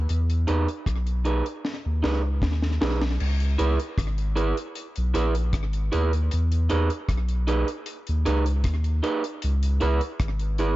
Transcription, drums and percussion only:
0.09 closed hi-hat medium
0.30 closed hi-hat medium
0.48 closed hi-hat medium
0.68 closed hi-hat soft
0.86 kick loud
0.86 cross-stick medium
0.86 closed hi-hat medium
1.07 closed hi-hat soft
1.25 closed hi-hat medium
1.46 closed hi-hat medium
1.65 snare medium
2.04 snare medium
2.42 kick loud
2.42 snare medium
2.62 snare medium
2.82 snare loud
3.02 snare medium
3.20 crash loud
3.40 closed hi-hat medium
3.59 closed hi-hat medium
3.80 closed hi-hat medium
3.98 kick loud
3.98 cross-stick loud
3.98 closed hi-hat medium
4.18 closed hi-hat soft
4.37 closed hi-hat medium
4.57 closed hi-hat medium
4.75 closed hi-hat medium
4.96 closed hi-hat medium
5.15 cross-stick medium
5.15 closed hi-hat medium
5.35 closed hi-hat medium
5.53 kick loud
5.53 cross-stick loud
5.53 closed hi-hat loud
5.73 closed hi-hat soft
5.93 closed hi-hat medium
6.13 closed hi-hat medium
6.31 closed hi-hat medium
6.52 closed hi-hat medium
6.70 closed hi-hat medium
6.90 closed hi-hat medium
7.09 kick loud
7.09 cross-stick medium
7.09 closed hi-hat medium
7.29 closed hi-hat soft
7.48 closed hi-hat medium
7.68 closed hi-hat medium
7.86 closed hi-hat medium
8.07 closed hi-hat medium
8.26 cross-stick medium
8.26 closed hi-hat medium
8.46 closed hi-hat medium
8.64 kick loud
8.64 cross-stick loud
8.64 closed hi-hat loud
8.84 closed hi-hat soft
9.04 closed hi-hat medium
9.24 closed hi-hat medium
9.42 closed hi-hat loud
9.63 closed hi-hat medium
9.81 closed hi-hat medium
10.01 closed hi-hat medium
10.20 kick loud
10.20 cross-stick loud
10.20 closed hi-hat medium
10.39 closed hi-hat soft
10.58 closed hi-hat medium

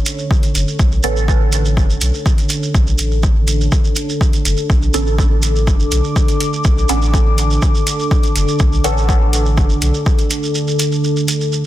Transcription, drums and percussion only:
0.06 closed hi-hat medium
0.06 shekere medium
0.18 shekere soft
0.31 kick loud
0.31 shekere soft
0.43 closed hi-hat soft
0.43 shekere soft
0.55 closed hi-hat medium
0.55 shekere loud
0.68 shekere soft
0.79 kick loud
0.79 shekere medium
0.92 shekere soft
1.03 closed hi-hat medium
1.03 shekere loud
1.16 shekere soft
1.28 kick loud
1.28 shekere medium
1.52 closed hi-hat medium
1.52 shekere medium
1.65 shekere soft
1.77 kick loud
1.77 shekere medium
1.90 shekere soft
2.01 closed hi-hat medium
2.01 shekere medium
2.14 shekere soft
2.26 kick loud
2.26 shekere medium
2.38 closed hi-hat soft
2.38 shekere soft
2.49 closed hi-hat medium
2.49 shekere medium
2.63 shekere soft
2.75 kick loud
2.75 shekere medium
2.87 shekere soft
2.98 closed hi-hat medium
2.98 shekere medium
3.11 shekere soft
3.23 kick loud
3.23 shekere soft
3.48 closed hi-hat medium
3.48 shekere loud
3.61 shekere soft
3.72 kick loud
3.72 shekere medium
3.84 shekere soft
3.96 closed hi-hat medium
3.96 shekere loud
4.09 shekere soft
4.21 kick loud
4.21 shekere soft
4.33 closed hi-hat soft
4.33 shekere soft
4.45 closed hi-hat medium
4.45 shekere loud
4.57 shekere soft
4.70 kick loud
4.70 shekere medium
4.82 shekere soft
4.94 closed hi-hat medium
4.94 shekere medium
5.06 shekere soft
5.18 kick loud
5.18 shekere medium
5.42 closed hi-hat medium
5.42 shekere medium
5.56 shekere soft
5.67 kick loud
5.67 shekere medium
5.80 shekere soft
5.92 closed hi-hat medium
5.92 shekere medium
6.04 shekere soft
6.16 kick loud
6.16 shekere medium
6.28 closed hi-hat soft
6.28 shekere soft
6.41 closed hi-hat medium
6.41 shekere medium
6.53 shekere soft
6.64 kick loud
6.64 shekere medium
6.78 shekere soft
6.89 closed hi-hat medium
6.89 shekere medium
7.02 shekere soft
7.14 kick loud
7.14 shekere medium
7.38 closed hi-hat medium
7.38 shekere medium
7.50 shekere soft
7.62 kick loud
7.62 shekere medium
7.75 shekere soft
7.87 closed hi-hat medium
7.87 shekere medium
7.99 shekere soft
8.11 kick loud
8.11 shekere soft
8.23 closed hi-hat soft
8.23 shekere soft
8.36 closed hi-hat medium
8.36 shekere medium
8.48 shekere soft
8.59 kick loud
8.59 shekere soft
8.73 shekere soft
8.84 closed hi-hat medium
8.84 shekere medium
8.97 shekere soft
9.09 kick loud
9.09 shekere soft
9.33 closed hi-hat medium
9.33 shekere medium
9.45 shekere soft
9.57 kick loud
9.57 shekere soft
9.69 shekere soft
9.82 closed hi-hat medium
9.82 shekere medium
9.94 shekere soft
10.06 kick loud
10.06 shekere soft
10.18 closed hi-hat soft
10.18 shekere soft
10.30 closed hi-hat medium
10.30 shekere medium
10.43 shekere soft
10.55 shekere soft
10.68 shekere soft
10.79 closed hi-hat medium
10.79 shekere medium
10.92 shekere soft
11.04 shekere soft
11.16 shekere soft
11.28 closed hi-hat medium
11.28 shekere medium
11.41 shekere soft
11.52 shekere soft

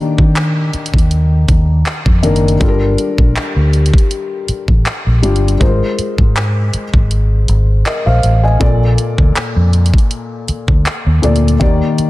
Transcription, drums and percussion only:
0.18 kick medium
0.36 clap loud
0.36 closed hi-hat medium
0.73 closed hi-hat soft
0.86 closed hi-hat medium
0.94 kick medium
0.98 closed hi-hat medium
1.11 closed hi-hat medium
1.48 kick medium
1.48 closed hi-hat medium
1.86 clap loud
1.86 closed hi-hat medium
2.06 kick medium
2.23 closed hi-hat medium
2.36 closed hi-hat medium
2.48 closed hi-hat soft
2.61 kick loud
2.61 closed hi-hat medium
2.98 closed hi-hat medium
3.18 kick medium
3.36 clap loud
3.36 closed hi-hat medium
3.73 closed hi-hat soft
3.86 closed hi-hat medium
3.94 kick medium
3.98 closed hi-hat medium
4.11 closed hi-hat medium
4.48 closed hi-hat medium
4.68 kick loud
4.86 clap loud
4.86 closed hi-hat medium
5.23 closed hi-hat medium
5.36 closed hi-hat medium
5.48 closed hi-hat soft
5.61 kick loud
5.61 closed hi-hat medium
5.99 closed hi-hat medium
6.18 kick medium
6.36 clap loud
6.36 closed hi-hat medium
6.74 closed hi-hat medium
6.94 kick medium
7.11 closed hi-hat medium
7.48 closed hi-hat medium
7.86 clap loud
7.86 closed hi-hat medium
8.23 closed hi-hat medium
8.61 kick loud
8.61 closed hi-hat medium
8.98 closed hi-hat medium
9.18 kick medium
9.36 clap loud
9.36 closed hi-hat medium
9.73 closed hi-hat soft
9.86 closed hi-hat medium
9.94 kick medium
9.98 closed hi-hat medium
10.11 closed hi-hat medium
10.48 closed hi-hat medium
10.68 kick medium
10.86 clap loud
10.86 closed hi-hat medium
11.23 closed hi-hat medium
11.36 closed hi-hat soft
11.48 closed hi-hat soft
11.61 kick loud
11.61 closed hi-hat medium
11.98 closed hi-hat medium

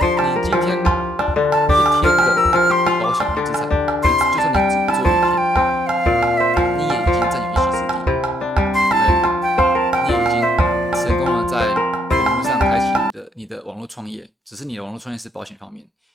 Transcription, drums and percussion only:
0.01 calabash thump medium
0.19 calabash click medium
0.44 calabash thump medium
0.53 calabash click medium
0.86 calabash thump medium
0.86 calabash click medium
1.19 calabash click medium
1.28 calabash thump medium
1.44 calabash click soft
1.52 calabash click medium
1.69 calabash thump medium
1.86 calabash click medium
1.95 calabash click soft
2.03 calabash thump medium
2.11 calabash click soft
2.19 calabash click medium
2.36 calabash click soft
2.45 calabash thump medium
2.45 calabash click soft
2.53 calabash click medium
2.61 calabash click soft
2.87 calabash click medium
2.96 calabash click soft
3.13 calabash click soft
3.20 calabash click medium
3.28 calabash thump medium
3.38 calabash click soft
3.45 calabash click soft
3.54 calabash click medium
3.63 calabash click soft
3.72 calabash thump medium
3.88 calabash click medium
4.04 calabash thump medium
4.21 calabash click medium
4.38 calabash click soft
4.55 calabash thump medium
4.55 calabash click medium
4.64 calabash click soft
4.88 calabash click medium
4.98 calabash click soft
5.06 calabash thump medium
5.23 calabash click medium
5.56 calabash thump medium
5.56 calabash click medium
5.89 calabash click medium
5.97 calabash click soft
6.06 calabash thump medium
6.23 calabash click medium
6.40 calabash click soft
6.57 calabash thump medium
6.57 calabash click medium
6.65 calabash click soft
6.90 calabash click medium
6.99 calabash click soft
7.06 calabash thump medium
7.22 calabash click medium
7.56 calabash thump medium
7.56 calabash click medium
7.89 calabash click medium
7.98 calabash click soft
8.06 calabash thump medium
8.24 calabash click medium
8.41 calabash click soft
8.57 calabash thump medium
8.57 calabash click medium
8.67 calabash click soft
8.91 calabash click medium
9.00 calabash click soft
9.08 calabash thump medium
9.24 calabash click medium
9.59 calabash thump medium
9.59 calabash click medium
9.93 calabash click medium
10.02 calabash click soft
10.09 calabash thump medium
10.09 calabash click soft
10.18 calabash click soft
10.26 calabash click medium
10.43 calabash click soft
10.59 calabash thump medium
10.59 calabash click medium
10.93 calabash click medium
11.09 calabash thump medium
11.09 calabash click soft
11.26 calabash click medium
11.43 calabash thump soft
11.60 calabash thump soft
11.76 calabash click soft
11.94 calabash click soft
12.11 calabash thump medium
12.26 calabash click medium
12.45 calabash click soft
12.61 calabash thump medium
12.61 calabash click medium
12.69 calabash click soft
12.95 calabash click medium
13.04 calabash click soft

